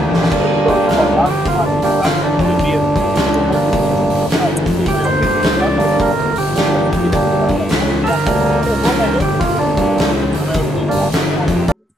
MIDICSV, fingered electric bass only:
0, 0, Header, 1, 2, 480
1, 0, Start_track
1, 0, Key_signature, -2, "minor"
1, 0, Tempo, 568182
1, 269, Time_signature, 4, 2, 24, 8
1, 9900, End_track
2, 0, Start_track
2, 0, Title_t, "Fingered electric bass"
2, 0, Program_c, 0, 33
2, 93, Note_on_c, 0, 34, 86
2, 226, Note_off_c, 0, 34, 0
2, 266, Note_on_c, 0, 31, 80
2, 554, Note_off_c, 0, 31, 0
2, 575, Note_on_c, 0, 43, 88
2, 736, Note_off_c, 0, 43, 0
2, 753, Note_on_c, 0, 37, 91
2, 1038, Note_off_c, 0, 37, 0
2, 1060, Note_on_c, 0, 31, 77
2, 1219, Note_off_c, 0, 31, 0
2, 1230, Note_on_c, 0, 31, 83
2, 1516, Note_off_c, 0, 31, 0
2, 1541, Note_on_c, 0, 31, 76
2, 1699, Note_off_c, 0, 31, 0
2, 1710, Note_on_c, 0, 31, 80
2, 1996, Note_off_c, 0, 31, 0
2, 2021, Note_on_c, 0, 41, 94
2, 2179, Note_off_c, 0, 41, 0
2, 2193, Note_on_c, 0, 31, 84
2, 2478, Note_off_c, 0, 31, 0
2, 2499, Note_on_c, 0, 43, 86
2, 2658, Note_off_c, 0, 43, 0
2, 2667, Note_on_c, 0, 37, 95
2, 2955, Note_off_c, 0, 37, 0
2, 2973, Note_on_c, 0, 31, 78
2, 3135, Note_off_c, 0, 31, 0
2, 3152, Note_on_c, 0, 31, 75
2, 3438, Note_off_c, 0, 31, 0
2, 3458, Note_on_c, 0, 31, 78
2, 3618, Note_off_c, 0, 31, 0
2, 3622, Note_on_c, 0, 31, 74
2, 3912, Note_off_c, 0, 31, 0
2, 3944, Note_on_c, 0, 41, 92
2, 4101, Note_off_c, 0, 41, 0
2, 4109, Note_on_c, 0, 31, 85
2, 4396, Note_off_c, 0, 31, 0
2, 4417, Note_on_c, 0, 43, 90
2, 4577, Note_off_c, 0, 43, 0
2, 4587, Note_on_c, 0, 37, 95
2, 4875, Note_off_c, 0, 37, 0
2, 4892, Note_on_c, 0, 31, 74
2, 5055, Note_off_c, 0, 31, 0
2, 5064, Note_on_c, 0, 31, 76
2, 5353, Note_off_c, 0, 31, 0
2, 5379, Note_on_c, 0, 31, 76
2, 5538, Note_off_c, 0, 31, 0
2, 5555, Note_on_c, 0, 31, 79
2, 5839, Note_off_c, 0, 31, 0
2, 5854, Note_on_c, 0, 41, 89
2, 6016, Note_off_c, 0, 41, 0
2, 6022, Note_on_c, 0, 31, 88
2, 6313, Note_off_c, 0, 31, 0
2, 6332, Note_on_c, 0, 43, 89
2, 6495, Note_off_c, 0, 43, 0
2, 6515, Note_on_c, 0, 37, 93
2, 6799, Note_off_c, 0, 37, 0
2, 6823, Note_on_c, 0, 31, 80
2, 6980, Note_off_c, 0, 31, 0
2, 6987, Note_on_c, 0, 38, 91
2, 7275, Note_off_c, 0, 38, 0
2, 7297, Note_on_c, 0, 37, 89
2, 7744, Note_off_c, 0, 37, 0
2, 7776, Note_on_c, 0, 31, 92
2, 7937, Note_off_c, 0, 31, 0
2, 7947, Note_on_c, 0, 31, 88
2, 8235, Note_off_c, 0, 31, 0
2, 8254, Note_on_c, 0, 43, 84
2, 8416, Note_off_c, 0, 43, 0
2, 8424, Note_on_c, 0, 37, 87
2, 8713, Note_off_c, 0, 37, 0
2, 8734, Note_on_c, 0, 31, 78
2, 8896, Note_off_c, 0, 31, 0
2, 8905, Note_on_c, 0, 31, 82
2, 9193, Note_off_c, 0, 31, 0
2, 9224, Note_on_c, 0, 31, 72
2, 9381, Note_off_c, 0, 31, 0
2, 9405, Note_on_c, 0, 31, 83
2, 9684, Note_off_c, 0, 31, 0
2, 9697, Note_on_c, 0, 41, 88
2, 9857, Note_off_c, 0, 41, 0
2, 9867, Note_on_c, 0, 31, 88
2, 9900, Note_off_c, 0, 31, 0
2, 9900, End_track
0, 0, End_of_file